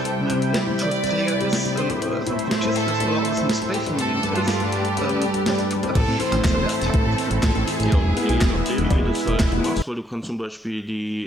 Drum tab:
CC |----------------|----------------|----------------|x---------------|
HH |x-xxx-xxx-xxxxxx|x-xxx-xxx-xxxxxx|x-xxxxxxxxxxxxxx|x-oxx-oxx-oxxxox|
CP |----------------|----------------|----------------|----x-------x---|
SD |----o-------o---|----o-------o---|----o-------o---|----o-------o---|
BD |----------------|----------------|----------------|o---o---o---o---|

CC |----------------|
HH |x-oxx-oxx-oxxxox|
CP |----x-------x---|
SD |----o-------o---|
BD |o---o---o---o---|